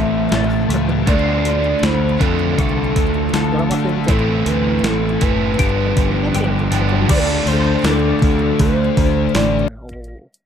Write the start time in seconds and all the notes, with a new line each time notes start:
Already playing: A1 A2 E3 A3 C4 E4 A4 E5
0.31 A1 A4, snare, open hi-hat
0.69 C#2 A2 E3 A3, open hi-hat
1.07 D2 D3 A3 D4 F4 C5 D5, kick, open hi-hat
1.45 D5, open hi-hat
1.83 D2 C5 B5, snare, open hi-hat
2.20 F2 D3 A3 D4 F4 A4, kick, open hi-hat
2.58 C2 A4, kick, open hi-hat
2.96 D2, kick, open hi-hat
3.33 D2 A4, snare, open hi-hat
3.70 D3 A3 D4, open hi-hat
4.08 A1 A2 E3 A3 C4 E4 A4, kick, open hi-hat
4.46 D2 B4, open hi-hat
4.83 A1 A4, snare, open hi-hat
5.21 F#1 A2 E3 A3 C4 E4 B4, kick, open hi-hat
5.58 G1 G2 D3 F3 G3 B3 D4 G4, kick, open hi-hat
5.97 G1, kick, open hi-hat
6.35 G1 G4, open hi-hat
6.71 G1 G2 D3 F3 B3 D4, open hi-hat
7.08 D2 D3 A3 D4 F4 D5, kick, open hi-hat, crash
7.46 D2 C5, open hi-hat
7.84 D2 A4 D5, snare, open hi-hat
8.22 D2 A4, kick, open hi-hat
8.59 D2 C5, kick, open hi-hat
8.96 D2 C5, kick, open hi-hat
9.33 A1 D5, snare, open hi-hat